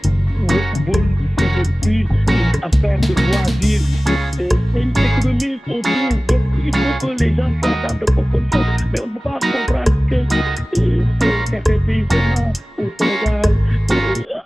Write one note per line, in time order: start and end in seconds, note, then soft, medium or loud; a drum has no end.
0.04 0.89 F#1 loud
0.04 0.24 D#3 medium
0.04 closed hi-hat medium
0.30 0.36 F#2 medium
0.30 0.36 C#3 medium
0.48 0.69 C#3 medium
0.48 0.58 F#3 medium
0.48 0.58 A#3 medium
0.48 0.71 C#4 medium
0.48 0.58 C#4 medium
0.48 0.71 F#4 medium
0.48 0.71 A#4 medium
0.48 0.71 C#5 medium
0.48 closed hi-hat medium
0.75 0.81 F#2 medium
0.75 0.89 C#3 medium
0.75 0.81 C#3 medium
0.75 closed hi-hat medium
0.93 1.36 F#1 medium
0.93 1.13 F3 medium
0.93 kick loud
0.93 cross-stick loud
0.93 closed hi-hat medium
1.20 1.26 F#2 medium
1.20 1.26 C#3 medium
1.37 1.80 F1 medium
1.37 1.58 D#3 medium
1.37 1.47 F#3 medium
1.37 1.47 A#3 medium
1.37 1.60 C#4 medium
1.37 1.47 C#4 medium
1.37 1.60 F#4 medium
1.37 1.60 A#4 medium
1.37 1.61 C#5 medium
1.37 closed hi-hat medium
1.65 1.71 F#2 medium
1.65 1.71 C#3 medium
1.65 closed hi-hat soft
1.82 2.08 F#1 medium
1.82 2.02 C#3 medium
1.82 closed hi-hat loud
2.09 2.27 G#1 medium
2.09 2.15 F#2 medium
2.09 2.15 C#3 medium
2.27 2.53 A#1 loud
2.27 2.47 G#2 medium
2.27 2.36 F#3 medium
2.27 2.36 A#3 medium
2.27 2.36 C#4 medium
2.27 2.50 C#4 medium
2.27 2.50 F#4 medium
2.27 2.50 A#4 medium
2.27 2.50 C#5 loud
2.27 cross-stick medium
2.27 closed hi-hat medium
2.53 2.60 F#2 medium
2.53 2.60 C#3 medium
2.53 muted clean electric guitar stroke soft
2.53 cross-stick medium
2.53 closed hi-hat medium
2.72 3.15 C#2 medium
2.72 kick loud
2.72 snare medium
2.72 closed hi-hat medium
2.98 3.05 F#2 medium
2.98 3.12 A#2 medium
2.98 3.05 C#3 medium
3.03 snare medium
3.16 3.59 C2 loud
3.16 3.37 A#2 medium
3.16 3.25 F#3 medium
3.16 3.26 A#3 medium
3.16 3.39 C#4 medium
3.16 3.26 C#4 medium
3.16 3.39 F#4 loud
3.16 3.39 A#4 medium
3.16 3.39 C#5 loud
3.16 snare medium
3.16 closed hi-hat medium
3.33 snare medium
3.43 3.50 F#2 medium
3.43 3.50 C#3 medium
3.43 muted clean electric guitar stroke soft
3.43 closed hi-hat medium
3.48 snare medium
3.62 4.47 C#2 loud
3.62 closed hi-hat medium
3.62 crash loud
3.88 3.94 C#3 medium
4.05 4.15 F3 medium
4.05 4.15 G#3 medium
4.05 4.28 C#4 medium
4.05 4.15 C#4 medium
4.05 4.28 F4 medium
4.05 4.28 G#4 medium
4.05 4.29 C#5 medium
4.05 closed hi-hat medium
4.33 4.39 C#3 medium
4.33 closed hi-hat soft
4.50 4.93 A#1 medium
4.50 kick loud
4.50 cross-stick loud
4.50 closed hi-hat medium
4.77 4.83 C#3 medium
4.95 5.39 G#1 medium
4.95 5.04 F3 medium
4.95 5.04 G#3 medium
4.95 5.18 C#4 medium
4.95 5.04 C#4 medium
4.95 5.18 F4 medium
4.95 5.18 G#4 loud
4.95 5.18 C#5 loud
4.95 closed hi-hat medium
5.22 5.28 C#3 medium
5.22 closed hi-hat soft
5.40 closed hi-hat loud
5.66 5.73 C#3 medium
5.84 5.94 F3 medium
5.84 5.94 G#3 medium
5.84 6.07 C#4 loud
5.84 5.94 C#4 medium
5.84 6.07 F4 loud
5.84 6.07 G#4 loud
5.84 6.07 C#5 loud
5.84 closed hi-hat medium
6.10 6.18 C#3 medium
6.10 muted clean electric guitar stroke soft
6.10 kick medium
6.10 closed hi-hat soft
6.29 6.97 C2 medium
6.29 kick loud
6.29 cross-stick loud
6.29 closed hi-hat loud
6.56 6.62 C#3 medium
6.73 6.83 F3 medium
6.73 6.83 G#3 medium
6.73 6.96 C#4 medium
6.73 6.84 C#4 medium
6.73 6.96 F4 loud
6.73 6.96 G#4 loud
6.73 6.96 C#5 loud
6.73 closed hi-hat medium
7.00 7.07 C#3 medium
7.00 closed hi-hat medium
7.18 8.05 D#2 medium
7.18 closed hi-hat medium
7.46 7.52 D#2 medium
7.46 7.52 A#2 medium
7.62 7.73 F#3 medium
7.62 7.73 A#3 medium
7.62 7.85 D#4 medium
7.62 7.73 D#4 medium
7.62 7.86 F#4 medium
7.62 7.85 A#4 medium
7.62 7.86 D#5 medium
7.62 closed hi-hat medium
7.89 7.96 D#2 medium
7.89 7.96 A#2 medium
7.89 closed hi-hat medium
8.07 8.51 C2 medium
8.07 kick loud
8.07 cross-stick loud
8.07 closed hi-hat medium
8.35 8.41 D#2 medium
8.35 8.41 A#2 medium
8.52 8.95 A#1 medium
8.52 8.62 F#3 medium
8.52 8.62 A#3 medium
8.52 8.74 D#4 medium
8.52 8.62 D#4 medium
8.52 8.75 F#4 medium
8.52 8.75 A#4 medium
8.52 8.75 D#5 loud
8.52 closed hi-hat medium
8.78 8.86 D#2 medium
8.78 8.86 A#2 medium
8.78 closed hi-hat medium
8.97 closed hi-hat loud
9.24 9.30 D#2 medium
9.24 9.30 A#2 medium
9.41 9.51 F#3 medium
9.41 9.51 A#3 medium
9.41 9.64 D#4 loud
9.41 9.51 D#4 medium
9.41 9.65 F#4 loud
9.41 9.65 A#4 loud
9.41 9.65 D#5 medium
9.41 closed hi-hat medium
9.68 9.75 D#2 medium
9.68 9.75 A#2 medium
9.68 muted clean electric guitar stroke soft
9.68 kick medium
9.68 cross-stick medium
9.68 closed hi-hat soft
9.86 10.54 C#2 medium
9.86 kick loud
9.86 cross-stick loud
9.86 closed hi-hat medium
10.13 10.20 D#2 medium
10.13 10.20 A#2 medium
10.30 10.40 F#3 medium
10.30 10.40 A#3 medium
10.30 10.53 D#4 medium
10.30 10.41 D#4 medium
10.30 10.54 F#4 medium
10.30 10.54 A#4 medium
10.30 10.54 D#5 medium
10.30 closed hi-hat medium
10.57 10.64 D#2 medium
10.57 10.64 A#2 medium
10.57 muted clean electric guitar stroke soft
10.57 closed hi-hat medium
10.75 11.62 A#1 medium
10.75 closed hi-hat medium
11.03 11.09 A#2 medium
11.20 11.30 F3 medium
11.20 11.30 A#3 medium
11.20 11.43 C#4 medium
11.20 11.30 C#4 medium
11.20 11.43 F4 medium
11.20 11.44 A#4 medium
11.20 11.44 C#5 medium
11.20 closed hi-hat medium
11.46 11.54 A#2 medium
11.46 closed hi-hat soft
11.65 12.08 F#1 medium
11.65 kick loud
11.65 cross-stick loud
11.65 closed hi-hat medium
11.93 11.99 A#2 medium
12.10 12.53 F1 medium
12.10 12.19 F3 medium
12.10 12.20 A#3 medium
12.10 12.32 C#4 medium
12.10 12.20 C#4 medium
12.10 12.33 F4 medium
12.10 12.33 A#4 medium
12.10 12.33 C#5 medium
12.10 closed hi-hat medium
12.36 12.44 A#2 medium
12.36 closed hi-hat medium
12.55 closed hi-hat loud
12.82 12.88 A#2 medium
12.99 13.09 F3 medium
12.99 13.09 A#3 medium
12.99 13.23 C#4 loud
12.99 13.09 C#4 medium
12.99 13.23 F4 medium
12.99 13.23 A#4 medium
12.99 13.23 C#5 loud
12.99 closed hi-hat medium
13.26 13.32 A#2 medium
13.26 kick medium
13.26 closed hi-hat soft
13.44 14.12 G#1 medium
13.44 kick loud
13.44 cross-stick loud
13.44 closed hi-hat loud
13.71 13.77 A#2 medium
13.89 13.98 F3 medium
13.89 13.99 A#3 medium
13.89 13.98 C#4 medium
13.89 14.12 C#4 medium
13.89 14.12 F4 medium
13.89 14.12 A#4 medium
13.89 14.12 C#5 loud
13.89 closed hi-hat medium
14.15 14.22 A#2 medium
14.15 closed hi-hat medium